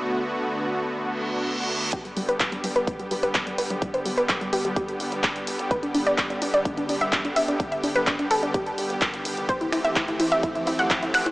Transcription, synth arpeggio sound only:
X:1
M:4/4
L:1/16
Q:1/4=127
K:G
V:1 name="Synth arpeggio sound"
z16 | G G, G, B G, G, G, B G, G, G, B G, G, B G, | G, c G, B G, G, G G, G6- G z | B D D d D D D d D D D e D D e D |
D e D B D D A D G6- G z | c E E e E E E e E E E f E E f E |]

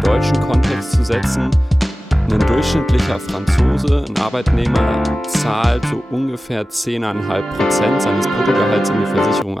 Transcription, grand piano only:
X:1
M:4/4
L:1/16
Q:"Swing 16ths" 1/4=102
K:Gdor
V:1 name="Grand piano"
[CDFA]16 | [CDGA]16 | [CEFA]16 | z3 [G,CDFA]4- [G,CDFA] z [G,CDF=Bc]4 z [G,CDFA]2 |]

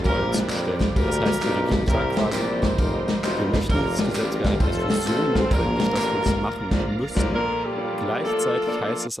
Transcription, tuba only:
X:1
M:4/4
L:1/8
Q:"Swing" 1/4=132
K:Bb
V:1 name="Tuba" clef=bass
B,,,2 F,,2 D,,2 _C,,2 | C,,2 B,,,2 F,,, z =E,,,2 | F,,,2 A,,, G,,, F,,,2 A,,,2 | B,,,2 A,,,2 z B,,, z B,,, |
z8 |]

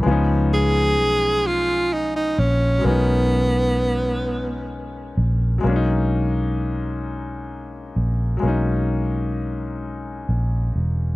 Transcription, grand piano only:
X:1
M:6/8
L:1/8
Q:3/8=43
K:B
V:1 name="Grand piano"
[E,^E,G,B,CD]6 | [F,G,CDA]6 | [F,G,A,C=D^D]6 | [F,G,A,CD]6 |]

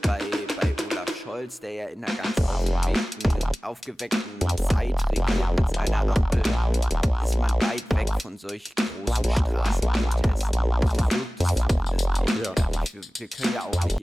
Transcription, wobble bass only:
X:1
M:4/4
L:1/16
Q:"Swing 16ths" 1/4=103
K:Fm
V:1 name="Wobble bass" clef=bass
z16 | F,,,4 z2 E,,,2 z6 F,, F,,,- | F,,,3 F,,,3 E,,,2 A,,,2 F,,,2 B,,,3 E,,, | B,,,4 z2 A,,,2 z6 B,,, B,,,- |
B,,,3 B,,,3 A,,,2 B,,,4 z2 F,, B,,, | F,,,4 z2 E,,,2 z6 F,, F,,, |]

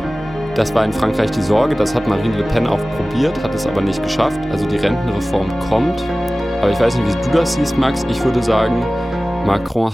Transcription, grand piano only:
X:1
M:4/4
L:1/8
Q:1/4=99
K:Fm
V:1 name="Grand piano" clef=bass
E, A, E, C E, E E, A, | E, A, E, C E, E E, A, | F, D F, F F, B F, D | F, D F, F F, B F, D |]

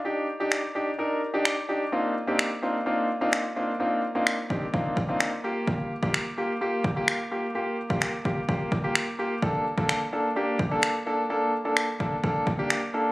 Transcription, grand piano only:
X:1
M:4/4
L:1/16
Q:1/4=128
K:Bb
V:1 name="Grand piano"
[DEG]2 z [DEG]2 z [DEG] z [DEB]2 z [DEG]2 z [DEG] z | [B,CDEF]2 z [B,CDEG]2 z [B,CDEF] z [B,CDEF]2 z [B,CDEF]2 z [B,CDEF] z | [B,CDEF]2 z [B,CDEF]2 z [B,CDEG] z [B,CDEF]2 z [B,CDEF]2 z [B,FG]2- | [B,FG]2 z [B,FG]2 z [B,FG] z [B,FG]2 z [B,FG]2 z [B,FG] z |
[B,FG]2 z [B,FG]2 z [B,FG] z [B,FG]2 z [B,FG]2 z [B,FG] z | [B,DA]2 z [B,DA]2 z [B,DA] z [B,DG]2 z [B,DA]2 z [B,DA] z | [B,DA]2 z [B,DA]2 z [B,DA] z [B,DA]2 z [B,DG]2 z [B,DA] z |]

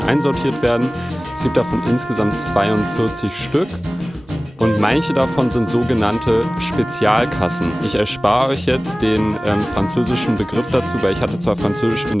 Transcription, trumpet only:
X:1
M:4/4
L:1/16
Q:1/4=99
K:Fdor
V:1 name="Trumpet"
B3 F4 E4- E F4- | F8 z6 c B- | B3 F4 E4- E F4- | F8 z2 A F E F A F |
E F A F E F F4 z2 A4 |]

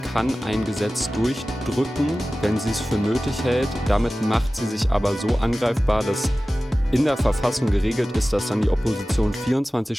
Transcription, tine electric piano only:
X:1
M:4/4
L:1/16
Q:"Swing 16ths" 1/4=126
K:Bphr
V:1 name="Tine electric piano"
[A,B,DF]3 [A,B,DF] [A,B,DF]3 [A,B,DF] [A,B,DF]3 [A,B,DF] [A,B,DF]3 [A,B,DF] | [A,B,DG]2 [A,B,DG]2 [A,B,DG]2 [A,B,DG]2 [A,B,DG]2 [A,B,DG]2 [A,B,DG]2 [A,B,DG]2 | [A,CDGB]3 [A,B,CDG] z2 [A,B,CDG] z [A,CDGB]3 [A,B,CDG] z [A,B,CDG] z2 | [CDEGB]3 [CDEGB] z2 [CDEGB] z [CDEGB]3 [CDEGB] z [CDEGB] z2 |
[B,DFAB]3 [B,DFAB] z2 [B,DFAB] z [B,DFAB]3 [B,DFAB] z [B,DFAB] z2 |]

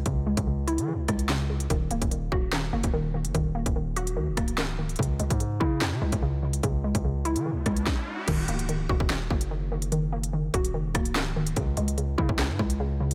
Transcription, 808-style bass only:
X:1
M:4/4
L:1/16
Q:1/4=146
K:Ebphr
V:1 name="808-style bass" clef=bass
D,,3 D,,4 F,3/2 D,,3/2 D,,6 | E,,,2 D,,, E,,,3 E,,,4 G,,, E,,,4 G,,, | E,,,3 E,,,4- E,,, E,, E,,, D,,,6 | D,,2 D,, A,,3 D,2 F,, D, D,, D,,4- D,, |
D,,3 D,,4 F,3/2 D,,3/2 D,,2 z4 | E,,,2 D,,,4 E,,, E,,,3 G,,,6- | G,,,6 E,,,2 G,,, E,,, D,,,6 | D,,2 D,,4 D, D,,2 A,, D,,6 |]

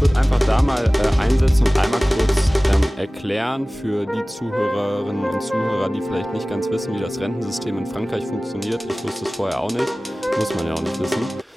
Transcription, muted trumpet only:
X:1
M:4/4
L:1/16
Q:"Swing 16ths" 1/4=168
K:Gm
V:1 name="Muted trumpet"
z16 | z16 | z12 z B B z | z2 c2 z6 c c z c3- |
c z12 z3 | z16 | z12 z B B z | z2 c2 z12 |]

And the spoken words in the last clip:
würde einfach da mal äh, einsetzen und einmal kurz ähm, erklären für die Zuhörerinnen und Zuhörer, die vielleicht nicht ganz wissen, wie das Rentensystem in Frankreich funktioniert. Ich wusste es vorher auch nicht, muss man ja auch nicht wissen.